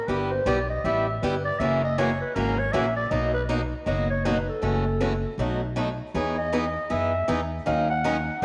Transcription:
0.08 0.38 G1 medium
0.08 0.29 G3 medium
0.08 0.30 B3 medium
0.08 0.30 E4 medium
0.08 0.30 G4 medium
0.08 0.32 B4 medium
0.31 0.49 C5 loud
0.46 0.78 B1 medium
0.46 0.57 G3 medium
0.46 0.57 B3 medium
0.46 0.58 E4 medium
0.46 0.58 G4 medium
0.46 0.69 D5 medium
0.69 0.86 D#5 medium
0.84 1.16 A1 medium
0.84 1.05 G3 medium
0.84 1.06 B3 medium
0.84 1.06 E4 medium
0.84 1.06 G4 medium
0.84 1.07 E5 loud
1.08 1.23 G4 soft
1.22 1.54 G1 medium
1.22 1.34 G3 medium
1.22 1.34 B3 medium
1.22 1.34 E4 loud
1.22 1.34 G4 medium
1.22 1.44 B4 medium
1.45 1.61 D5 medium
1.59 2.20 F#1 medium
1.59 1.81 C#3 medium
1.59 1.81 E3 medium
1.59 1.81 A#3 medium
1.59 1.81 C#4 medium
1.59 1.81 F#4 medium
1.59 1.83 E5 medium
1.84 2.00 D#5 medium
1.98 2.09 C#3 medium
1.98 2.09 E3 medium
1.98 2.09 A#3 medium
1.98 2.09 C#4 medium
1.98 2.09 F#4 loud
1.98 2.21 C#5 medium
2.21 2.37 B4 medium
2.35 2.68 G#1 medium
2.35 2.57 C#3 medium
2.35 2.57 E3 medium
2.35 2.57 A#3 medium
2.35 2.57 C#4 medium
2.35 2.57 F#4 medium
2.35 2.60 A#4 medium
2.59 2.74 C#5 medium
2.73 3.06 A#1 medium
2.73 2.84 C#3 medium
2.73 2.85 E3 medium
2.73 2.85 A#3 medium
2.73 2.85 C#4 medium
2.73 2.85 F#4 loud
2.73 2.96 E5 medium
2.96 3.12 D5 medium
3.10 3.72 B1 medium
3.10 3.32 B2 medium
3.10 3.32 F#3 medium
3.10 3.32 A#3 medium
3.10 3.32 D#4 medium
3.10 3.32 F#4 medium
3.10 3.33 D#5 medium
3.34 3.43 B4 medium
3.49 3.60 B2 medium
3.49 3.60 F#3 medium
3.49 3.60 A#3 medium
3.49 3.60 D#4 loud
3.49 3.61 F#4 medium
3.86 4.47 F#1 medium
3.86 4.08 B2 medium
3.86 4.08 F#3 medium
3.86 4.08 A#3 medium
3.86 4.08 D#4 medium
3.86 4.08 F#4 medium
3.86 4.09 D#5 medium
4.10 4.26 C#5 medium
4.25 4.36 B2 medium
4.25 4.36 F#3 medium
4.25 4.37 A#3 medium
4.25 4.37 D#4 loud
4.25 4.37 F#4 medium
4.25 4.48 B4 medium
4.49 5.35 A4 medium
4.62 5.24 F#1 medium
4.62 4.83 C#3 medium
4.62 4.84 E3 medium
4.62 4.84 A3 medium
4.62 4.84 C#4 medium
4.62 4.84 F#4 medium
5.01 5.12 C#3 medium
5.01 5.12 E3 medium
5.01 5.12 A3 medium
5.01 5.12 C#4 medium
5.01 5.12 F#4 medium
5.38 5.99 B1 medium
5.38 5.60 B2 medium
5.38 5.60 F#3 medium
5.38 5.60 A3 medium
5.38 5.60 D#4 medium
5.38 5.60 F#4 medium
5.76 5.88 B2 medium
5.76 5.88 F#3 medium
5.76 5.88 A3 medium
5.76 5.88 D#4 loud
5.76 5.88 F#4 medium
6.14 6.75 E2 medium
6.14 6.36 E3 medium
6.14 6.36 B3 medium
6.14 6.36 D#4 medium
6.14 6.36 G#4 medium
6.14 6.37 C#5 medium
6.38 6.93 D#5 medium
6.53 6.64 E3 medium
6.53 6.64 B3 medium
6.53 6.64 D#4 medium
6.53 6.64 G#4 medium
6.90 7.23 F#2 medium
6.90 7.11 E3 medium
6.90 7.11 B3 medium
6.90 7.11 D#4 medium
6.90 7.12 G#4 medium
6.90 7.29 E5 medium
7.28 7.61 E2 medium
7.28 7.39 E3 medium
7.28 7.40 B3 medium
7.28 7.40 D#4 medium
7.28 7.40 G#4 loud
7.66 8.28 D#2 medium
7.66 7.87 D#3 medium
7.66 7.87 F#3 medium
7.66 7.88 C#4 medium
7.66 7.88 D#4 medium
7.66 7.88 A#4 medium
7.66 7.88 F5 medium
7.90 8.44 F#5 medium
8.04 8.16 D#3 medium
8.04 8.16 F#3 medium
8.04 8.16 C#4 medium
8.04 8.16 D#4 loud
8.04 8.16 A#4 loud

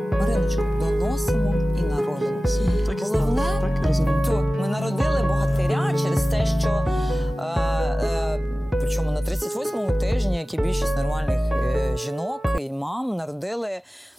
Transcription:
0.00 1.27 D#3 medium
0.00 1.03 F#3 medium
0.00 0.81 G#3 medium
0.12 1.24 G#1 loud
0.12 0.58 B3 loud
0.12 0.34 C#5 medium
0.35 2.21 D#4 medium
0.35 0.57 B4 medium
0.58 1.98 B3 medium
0.58 1.24 G#4 medium
0.82 1.33 G#3 loud
1.04 1.33 F#3 medium
1.28 1.95 G#1 loud
1.28 3.19 D#3 medium
1.28 1.50 B4 loud
1.51 2.90 F#3 medium
1.51 1.95 B4 medium
1.75 2.67 G#3 medium
1.98 2.43 B3 loud
1.98 2.19 G#4 medium
2.21 4.92 D#4 medium
2.21 2.43 G#4 medium
2.44 2.67 G#1 loud
2.44 5.54 B3 medium
2.44 3.10 B4 medium
2.68 2.90 G#1 loud
2.68 3.19 G#3 loud
2.91 3.19 F#3 medium
3.14 3.81 F#1 loud
3.14 4.99 C#3 medium
3.14 3.36 A4 medium
3.37 4.76 F#3 medium
3.37 3.81 C#5 medium
3.61 4.53 A3 medium
3.84 4.51 A1 loud
3.84 4.30 C#4 loud
3.84 4.06 D#5 medium
4.07 5.93 C#5 medium
4.07 4.29 C#5 medium
4.30 5.69 C#4 medium
4.30 4.96 A4 medium
4.54 5.47 A3 loud
4.77 5.05 F#3 medium
5.00 5.67 A1 loud
5.00 6.91 C#3 medium
5.00 5.22 C#5 loud
5.24 6.62 E3 medium
5.24 5.67 C#5 medium
5.47 6.40 A3 medium
5.70 6.16 C#4 loud
5.70 5.92 A4 medium
5.93 6.15 A4 medium
5.93 7.85 C#5 medium
6.16 6.39 A1 loud
6.16 9.06 C#4 medium
6.16 6.38 C#5 medium
6.40 6.84 A1 loud
6.40 9.74 A3 loud
6.40 6.61 E5 medium
6.63 6.91 E3 medium
6.63 6.85 C#5 medium
6.86 7.31 G#1 loud
6.86 7.08 F#4 medium
7.10 7.53 B4 medium
7.56 8.68 G#1 loud
7.56 7.78 C#5 medium
7.79 8.01 B4 medium
8.02 8.68 G#4 medium
8.72 9.39 G#1 loud
8.72 8.94 B4 loud
8.96 9.40 B4 medium
9.42 9.64 G#4 medium
9.65 9.87 G#4 medium
9.88 10.11 G#1 loud
9.88 10.54 B4 medium
10.12 10.34 G#1 loud
10.58 11.25 F#1 loud
10.58 10.80 A4 medium
10.82 11.25 C#5 medium
11.28 11.95 A1 loud
11.28 11.50 D#5 medium
11.51 11.73 C#5 medium
11.75 12.40 A4 medium
12.44 12.58 A1 loud
12.44 12.58 C#5 loud

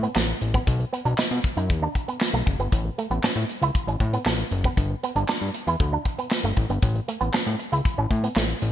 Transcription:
0.03 0.11 B3 medium
0.03 closed hi-hat medium
0.15 0.34 A1 medium
0.15 0.23 A3 medium
0.15 snare loud
0.15 clap medium
0.29 closed hi-hat soft
0.41 0.59 A1 medium
0.41 muted clean electric guitar stroke soft
0.41 closed hi-hat medium
0.54 0.62 B3 medium
0.54 kick medium
0.54 closed hi-hat soft
0.67 0.85 B1 loud
0.67 kick loud
0.67 closed hi-hat medium
0.80 muted clean electric guitar stroke soft
0.80 closed hi-hat soft
0.93 1.01 B3 medium
0.93 closed hi-hat medium
1.05 1.14 B1 loud
1.05 1.13 D4 medium
1.05 closed hi-hat soft
1.18 1.23 B2 soft
1.18 1.26 D#4 medium
1.18 snare loud
1.18 clap medium
1.31 1.40 B2 medium
1.44 muted clean electric guitar stroke soft
1.44 kick medium
1.44 closed hi-hat medium
1.57 1.71 F#2 medium
1.57 1.65 D#4 medium
1.57 closed hi-hat medium
1.70 1.88 D#2 medium
1.70 kick loud
1.70 closed hi-hat medium
1.82 1.90 D4 medium
1.95 muted clean electric guitar stroke soft
1.95 kick medium
1.95 closed hi-hat medium
2.08 2.16 B3 medium
2.08 closed hi-hat medium
2.21 snare loud
2.21 clap medium
2.33 2.42 B1 medium
2.33 2.42 A3 medium
2.46 2.56 F#1 medium
2.46 muted clean electric guitar stroke soft
2.46 kick medium
2.46 closed hi-hat medium
2.59 2.68 G1 medium
2.59 2.67 B3 medium
2.59 closed hi-hat soft
2.72 2.90 A1 medium
2.72 kick loud
2.72 closed hi-hat medium
2.85 muted clean electric guitar stroke soft
2.98 3.06 A3 medium
2.98 closed hi-hat medium
3.10 3.19 A1 medium
3.10 3.19 B3 medium
3.10 closed hi-hat soft
3.23 3.28 A2 soft
3.23 3.32 C#4 medium
3.23 snare loud
3.23 clap medium
3.36 3.45 A2 loud
3.49 muted clean electric guitar stroke soft
3.49 closed hi-hat medium
3.62 3.71 C#2 medium
3.62 3.70 E4 medium
3.62 closed hi-hat medium
3.75 kick loud
3.75 closed hi-hat medium
3.87 3.96 A1 medium
3.87 3.96 C#4 medium
3.87 closed hi-hat soft
4.00 4.18 A2 medium
4.00 muted clean electric guitar stroke soft
4.00 kick medium
4.00 closed hi-hat medium
4.13 4.21 B3 medium
4.13 closed hi-hat medium
4.26 4.44 A1 loud
4.26 4.34 A3 medium
4.26 snare loud
4.26 clap medium
4.39 closed hi-hat soft
4.51 4.69 F#1 medium
4.51 muted clean electric guitar stroke soft
4.51 closed hi-hat medium
4.64 4.73 B3 medium
4.64 kick medium
4.64 closed hi-hat soft
4.77 4.95 G1 loud
4.77 kick loud
4.77 closed hi-hat medium
4.91 muted clean electric guitar stroke soft
5.03 5.11 B3 medium
5.03 closed hi-hat medium
5.16 5.25 G1 loud
5.16 5.24 D4 medium
5.16 closed hi-hat soft
5.29 5.34 G2 soft
5.29 5.37 D4 medium
5.29 snare loud
5.29 clap medium
5.41 5.50 G2 medium
5.54 muted clean electric guitar stroke soft
5.54 closed hi-hat medium
5.67 5.76 E2 medium
5.67 5.75 E4 medium
5.67 closed hi-hat medium
5.80 5.98 D2 medium
5.80 kick loud
5.80 closed hi-hat medium
5.93 6.01 D4 medium
6.05 muted clean electric guitar stroke soft
6.05 kick medium
6.05 closed hi-hat medium
6.18 6.26 B3 medium
6.18 closed hi-hat medium
6.31 snare loud
6.31 clap medium
6.44 6.53 G1 medium
6.44 6.52 A3 medium
6.57 6.66 A1 medium
6.57 muted clean electric guitar stroke soft
6.57 kick medium
6.57 closed hi-hat medium
6.70 6.79 G1 medium
6.70 6.78 B3 medium
6.70 closed hi-hat soft
6.82 7.00 A1 loud
6.82 kick loud
6.82 closed hi-hat medium
6.95 muted clean electric guitar stroke soft
6.95 closed hi-hat soft
7.08 7.16 A3 medium
7.08 closed hi-hat medium
7.21 7.30 A1 loud
7.21 7.29 B3 medium
7.21 closed hi-hat soft
7.34 7.39 A2 soft
7.34 7.42 C#4 medium
7.34 snare loud
7.34 clap medium
7.47 7.55 A2 medium
7.59 muted clean electric guitar stroke soft
7.59 closed hi-hat medium
7.72 7.81 C#2 medium
7.72 7.80 E4 medium
7.72 closed hi-hat medium
7.85 kick loud
7.85 closed hi-hat medium
7.98 8.07 A1 medium
7.98 8.06 C#4 medium
8.10 8.28 A2 loud
8.10 muted clean electric guitar stroke soft
8.10 kick medium
8.10 closed hi-hat medium
8.24 8.31 B3 medium
8.24 closed hi-hat medium
8.36 8.54 A1 medium
8.36 8.44 A3 medium
8.36 snare medium
8.36 clap medium
8.49 closed hi-hat soft
8.62 8.72 A1 loud
8.62 muted clean electric guitar stroke soft
8.62 closed hi-hat medium

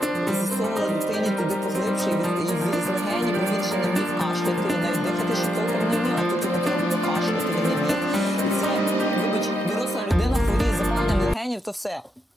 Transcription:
0.00 0.15 F3 medium
0.00 0.25 F3 medium
0.00 0.29 C4 medium
0.00 0.03 D4 medium
0.00 0.25 D4 medium
0.00 0.14 D4 medium
0.00 0.29 F4 medium
0.00 0.25 A4 medium
0.00 0.29 A4 medium
0.00 2.20 C5 medium
0.00 riser medium
0.00 shaker medium
0.15 0.27 F3 medium
0.15 shaker soft
0.27 0.39 G3 loud
0.27 6.14 G3 medium
0.27 2.22 D#4 medium
0.27 6.13 A#4 medium
0.27 shaker soft
0.40 shaker soft
0.52 0.63 C4 medium
0.52 shaker medium
0.64 0.76 G3 medium
0.64 shaker soft
0.76 0.88 D#4 medium
0.76 shaker soft
0.88 1.00 G3 medium
0.88 shaker soft
1.01 shaker medium
1.13 1.25 G4 medium
1.13 shaker soft
1.25 1.37 G3 medium
1.25 shaker soft
1.38 1.50 A#4 medium
1.38 shaker soft
1.50 1.62 G3 medium
1.50 shaker medium
1.63 shaker soft
1.75 1.82 C4 medium
1.75 shaker soft
1.87 1.99 G3 medium
1.87 shaker soft
1.99 2.11 D#4 medium
1.99 shaker medium
2.12 2.23 G3 medium
2.12 shaker soft
2.24 2.36 F3 loud
2.24 8.10 F4 medium
2.24 4.19 D5 medium
2.24 shaker soft
2.36 shaker soft
2.48 2.60 A#3 medium
2.48 shaker medium
2.61 2.73 F3 medium
2.61 shaker soft
2.73 2.85 D4 medium
2.73 shaker soft
2.85 2.97 F3 medium
2.85 shaker soft
2.98 shaker medium
3.10 3.22 F4 medium
3.10 shaker soft
3.22 3.34 F3 medium
3.22 shaker soft
3.34 3.46 G4 medium
3.34 shaker soft
3.47 3.59 F3 medium
3.47 shaker medium
3.59 shaker soft
3.71 3.78 A#3 medium
3.71 shaker soft
3.84 3.95 F3 medium
3.84 shaker soft
3.96 4.08 D4 medium
3.96 shaker medium
4.08 4.19 F3 medium
4.08 shaker soft
4.20 4.32 F3 loud
4.20 8.10 C5 medium
4.20 shaker soft
4.33 shaker soft
4.45 4.57 A#3 medium
4.45 shaker medium
4.57 4.69 F3 medium
4.57 shaker soft
4.70 4.81 D4 loud
4.70 shaker soft
4.82 4.94 F3 medium
4.82 shaker soft
4.94 shaker medium
5.06 5.18 F4 medium
5.06 shaker soft
5.19 5.31 F3 medium
5.19 shaker soft
5.31 5.43 G4 medium
5.31 shaker soft
5.44 5.55 F3 medium
5.44 shaker medium
5.56 shaker soft
5.68 5.75 A#3 medium
5.68 shaker soft
5.80 5.92 F3 medium
5.80 shaker soft
5.93 6.04 D4 medium
5.93 shaker medium
6.05 6.16 F3 medium
6.05 shaker soft
6.17 6.29 F3 loud
6.17 8.12 A3 medium
6.17 8.12 D5 medium
6.17 shaker soft
6.30 shaker soft
6.42 6.54 C4 medium
6.42 shaker medium
6.54 6.66 F3 medium
6.54 shaker soft
6.66 6.78 D4 loud
6.66 shaker soft
6.79 6.91 F3 medium
6.79 shaker soft
6.91 shaker medium
7.03 7.15 F4 medium
7.03 shaker soft
7.15 7.27 F3 medium
7.15 shaker soft
7.27 7.40 A4 medium
7.27 shaker soft
7.40 7.52 F3 medium
7.40 shaker medium
7.52 shaker soft
7.65 7.72 C4 medium
7.65 shaker soft
7.77 7.89 F3 medium
7.77 shaker soft
7.89 8.01 D4 loud
7.89 shaker medium
8.02 8.13 F3 medium
8.02 shaker soft
8.13 8.26 G3 loud
8.13 10.09 A#3 medium
8.13 10.09 G4 medium
8.13 10.09 C5 medium
8.13 10.09 D#5 medium
8.13 shaker soft
8.26 shaker soft
8.38 8.50 C4 medium
8.38 shaker medium
8.51 8.63 G3 medium
8.51 shaker soft
8.63 8.75 D#4 loud
8.63 shaker soft
8.75 8.87 G3 medium
8.75 shaker soft
8.88 shaker medium
9.00 9.12 G4 medium
9.00 shaker soft
10.11 11.34 G1 medium
10.11 10.18 F3 medium
10.11 11.34 G3 medium
10.11 11.34 D4 medium
10.11 11.34 F4 medium
10.11 11.34 A#4 medium
10.11 kick loud
10.11 sub drop medium
10.11 shaker soft
10.23 shaker soft
10.35 10.47 A#3 medium
10.35 shaker medium
10.47 10.59 F3 medium
10.47 shaker soft
10.60 10.72 D4 medium
10.60 kick medium
10.60 shaker soft
10.72 10.84 F3 loud
10.72 shaker soft
10.84 shaker medium
10.97 11.09 F4 medium
10.97 shaker soft
11.09 11.16 F3 loud
11.09 kick loud
11.09 shaker soft
11.21 11.29 A#3 medium
11.21 shaker soft

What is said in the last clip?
засовувала дитині туди поглибше і, від, і з легені, бо він ще не вмів кашляти, він навіть дихати ще толком не вмів, а тут йому треба було кашляти, він не міг. І це, вибач, доросла людина хворіє з запаленням легенів, то все.